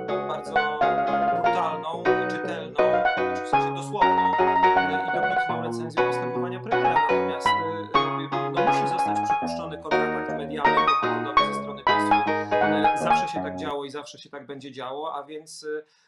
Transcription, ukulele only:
0.08 C#4 F#4 G#4
0.82 C#4 F#4 G#4
1.07 C#4 F4 G#4
1.45 C#4 F4 A#4
2.05 D#4 F#4 B4
2.78 D#4 F#4 B4
3.17 D#4 F#4 B4
4.01 C#4 F#4 A#4
4.38 C#4 F#4 G#4
4.63 C#4 F#4 A#4
5.97 C#4 F#4 B4
6.71 C#4 F#4 B4
7.09 C#4 F#4 B4
7.94 C#4 F4 G#4
8.32 C#4 F4 G#4
8.57 C#4 F4 B4
9.91 D#4 F#4 A#4
10.65 D#4 F#4 A#4
11.03 D#4 F#4 G#4
11.88 D#4 G#4 B4
12.27 D#4 G#4 A#4
12.51 D#4 G#4 B4

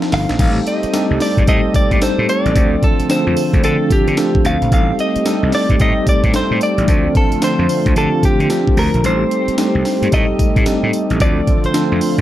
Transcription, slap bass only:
0.13 G1
0.30 A#1
0.39 A1
0.84 muted slap bass stroke
1.11 C2
1.37 G2
1.48 A2
1.74 muted slap bass stroke
1.91 A2
2.18 A2
2.45 A1
2.56 D2
3.00 muted slap bass stroke
3.27 F2
3.53 D2
3.63 D3
3.91 muted slap bass stroke
4.07 D3
4.45 D2
4.62 A#1
4.72 A1
5.16 muted slap bass stroke
5.43 C2
5.70 G2
5.80 A2
6.07 muted slap bass stroke
6.24 A2
6.51 A2
6.78 A1
6.88 D2
7.32 muted slap bass stroke
7.59 F2
7.86 D2
7.96 D3
8.23 muted slap bass stroke
8.40 D3
8.77 D2
8.94 A#1
9.04 A1
9.48 muted slap bass stroke
9.75 C2
10.02 G2
10.13 A2
10.39 muted slap bass stroke
10.56 A2
10.83 A2
11.10 A1
11.21 D2
11.65 muted slap bass stroke
11.92 F2

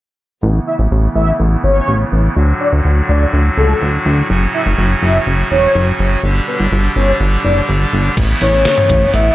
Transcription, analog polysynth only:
0.67 E5
1.15 E5
1.64 C#5
2.60 D5
3.09 D5
3.57 A4
4.54 E5
5.03 E5
5.51 C#5
6.48 B4
6.96 C#5
7.45 D5

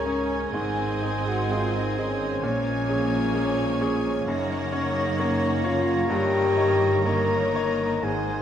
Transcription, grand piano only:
Already playing: G#2 G#3 C#4 G#4
0.05 C#4 G#4
0.54 G#2
1.01 D#4 G#4
1.50 C4 D#4 G#4
1.98 D#4 G#4
2.43 A#2
2.89 C#4 G#4
3.34 A#3 C#4 G#4
3.81 C#4 G#4
4.28 F#2
4.72 C#4 C#5
5.19 A#3 C#4 C#5
5.64 C#4 C#5
6.09 G2
6.57 D#4 C#5
7.05 A#3 D#4 C#5
7.55 D#4 C#5
8.03 G#2

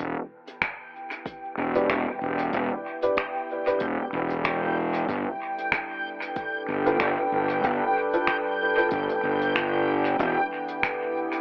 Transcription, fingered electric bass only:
0.00 E1
1.57 E1
1.89 E1
2.21 E1
2.53 E1
3.81 E1
4.13 E1
5.09 G1
6.68 G1
7.00 G1
7.32 G1
7.64 G1
8.92 G1
9.23 G1
10.19 E1

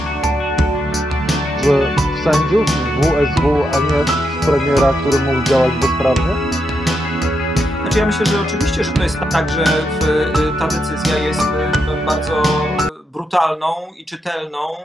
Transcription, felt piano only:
Already playing: A5
0.23 A5
1.97 B5
2.34 C#6
3.37 B5
3.73 D6
4.09 E6
4.78 D6
5.82 C#6
9.66 F#6
10.35 E6
11.39 D6
11.73 F#6
12.79 E6

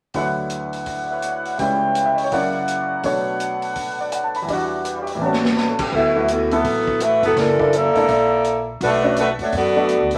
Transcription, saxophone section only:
5.94 F#3 A3 B3 E4
6.31 E3 A3 B3 F#4
6.54 F#3 B3 E4 A4
7.02 A3 E4 F#4 B4
7.25 F#3 B3 E4 A4
7.38 E3 D4 A4 A#4
7.75 A#3 E4 A4 D5
8.82 A3 D4 F#4 B4
9.19 A3 D4 F#4 B4
9.41 A3 D4 F#4 C#5
9.57 B3 F#4 A4 D5

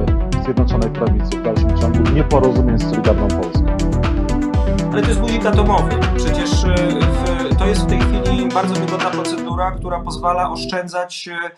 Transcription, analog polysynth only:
1.56 E4
2.31 D4
3.05 E4
3.55 D4
5.53 F#4
6.27 D4
7.02 C4
7.51 B3

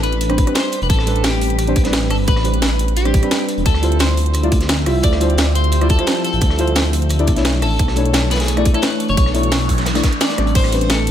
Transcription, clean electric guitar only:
0.03 B4
0.55 C5
0.83 B4
0.89 A4
1.24 G4
2.11 A4
2.28 B4
2.97 G4
3.66 A4
4.00 C5
5.04 D5
5.55 C5
5.90 A4
6.24 A4
7.63 A4
8.31 B4
8.40 G#4
8.75 A4
8.83 B4
9.09 C#5
9.18 C#5
10.21 D5
10.56 C5
10.90 A4

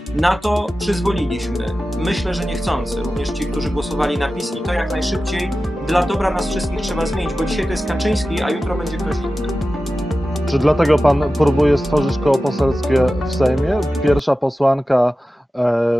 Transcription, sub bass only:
0.07 A1
0.45 D2
0.68 A#1
2.17 F1
3.91 F1
4.65 A1
6.14 D#1
7.88 C2
8.62 G1
10.11 D2
11.84 F1
12.59 D2
14.07 A1

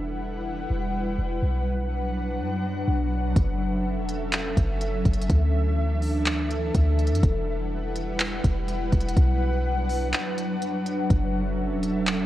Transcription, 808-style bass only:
Already playing: E1
0.70 E1
1.18 E1
1.43 B1
2.39 F#2
2.88 B1
3.36 F#1
3.97 E1
4.57 F#1
5.05 F#1
5.30 D2
6.75 D2
7.11 F#2
7.23 E1
8.44 E1
8.93 E1
9.17 B1
11.10 F#1
11.71 E1

